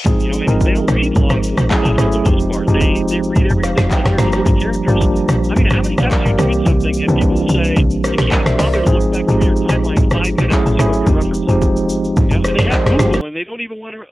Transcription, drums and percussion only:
0.06 kick loud
0.06 shaker medium
0.20 shaker medium
0.33 shaker medium
0.48 shaker medium
0.61 kick medium
0.61 shaker medium
0.75 shaker medium
0.88 cross-stick loud
0.88 shaker loud
1.03 shaker medium
1.16 kick loud
1.16 shaker medium
1.30 cross-stick medium
1.30 shaker medium
1.43 shaker loud
1.57 cross-stick loud
1.57 shaker medium
1.71 kick medium
1.71 clap loud
1.71 shaker medium
1.85 shaker medium
1.98 cross-stick loud
1.98 shaker loud
2.12 shaker medium
2.26 kick loud
2.26 shaker medium
2.40 shaker medium
2.53 shaker medium
2.68 shaker medium
2.81 kick medium
2.81 shaker medium
2.96 shaker medium
3.08 shaker loud
3.23 shaker soft
3.36 kick loud
3.36 shaker medium
3.50 shaker medium
3.63 cross-stick loud
3.63 shaker medium
3.78 cross-stick loud
3.78 snare medium
3.78 shaker medium
3.91 kick medium
3.91 clap medium
3.91 shaker medium
4.06 cross-stick medium
4.06 snare medium
4.06 shaker medium
4.18 cross-stick loud
4.18 snare medium
4.18 shaker loud
4.32 cross-stick loud
4.32 shaker medium
4.46 kick loud
4.46 shaker medium
4.60 shaker medium
4.73 shaker loud
4.88 shaker medium
5.01 kick medium
5.01 shaker medium
5.16 shaker medium
5.29 cross-stick loud
5.29 shaker loud
5.44 shaker medium
5.56 kick loud
5.56 shaker medium
5.70 cross-stick loud
5.70 shaker medium
5.84 shaker loud
5.98 cross-stick loud
5.98 shaker medium
6.11 kick loud
6.11 clap loud
6.11 shaker medium
6.26 shaker medium
6.39 cross-stick loud
6.39 shaker loud
6.53 shaker medium
6.66 kick loud
6.66 shaker medium
6.80 shaker medium
6.93 shaker medium
7.08 shaker medium
7.21 kick medium
7.21 shaker medium
7.36 shaker medium
7.49 shaker loud
7.64 shaker medium
7.76 kick loud
7.76 shaker medium
7.90 shaker medium
8.04 cross-stick loud
8.04 shaker loud
8.18 cross-stick loud
8.18 snare medium
8.18 shaker medium
8.31 kick loud
8.31 clap loud
8.31 shaker medium
8.46 cross-stick medium
8.46 snare medium
8.46 shaker medium
8.59 cross-stick loud
8.59 snare medium
8.59 open hi-hat medium
8.59 shaker loud
8.73 cross-stick medium
8.73 shaker medium
8.86 kick loud
8.86 shaker medium
9.00 shaker medium
9.13 shaker loud
9.28 shaker medium
9.41 kick medium
9.41 shaker medium
9.56 shaker medium
9.69 cross-stick loud
9.69 shaker loud
9.84 shaker soft
9.97 kick loud
9.97 shaker medium
10.11 cross-stick loud
10.11 shaker medium
10.24 shaker loud
10.38 cross-stick loud
10.38 shaker medium
10.52 kick medium
10.52 clap loud
10.52 shaker medium
10.66 shaker medium
10.79 cross-stick loud
10.79 shaker loud
10.93 shaker medium
11.07 kick loud
11.07 shaker medium
11.21 shaker medium
11.34 shaker loud
11.49 shaker medium
11.62 kick medium
11.62 shaker medium
11.76 shaker medium
11.89 shaker loud
12.04 shaker soft
12.17 kick loud
12.17 shaker medium
12.31 shaker medium
12.44 cross-stick loud
12.44 shaker medium
12.59 cross-stick loud
12.59 snare medium
12.59 shaker medium
12.72 kick medium
12.72 clap loud
12.72 shaker medium
12.86 cross-stick medium
12.86 snare medium
12.86 shaker medium
12.99 cross-stick loud
12.99 snare medium
12.99 shaker loud
13.13 cross-stick loud
13.13 shaker medium

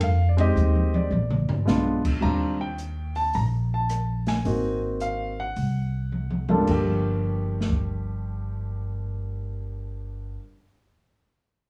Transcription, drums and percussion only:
0.01 ride medium
0.38 ride soft
0.57 hi-hat pedal soft
0.57 high tom soft
0.75 high tom medium
0.94 high tom medium
1.12 high tom medium
1.31 mid tom medium
1.49 floor tom medium
1.67 snare medium
1.67 hi-hat pedal medium
2.05 kick medium
2.05 crash medium
2.78 closed hi-hat soft
3.15 open hi-hat soft
3.33 open hi-hat soft
3.89 cross-stick medium
3.89 closed hi-hat medium
4.27 snare medium
4.27 open hi-hat soft
4.45 open hi-hat soft
5.00 closed hi-hat soft
5.56 open hi-hat soft
6.12 high tom soft
6.31 high tom medium
6.49 high tom medium
6.67 kick medium
6.67 crash medium
7.61 snare soft
7.70 kick medium

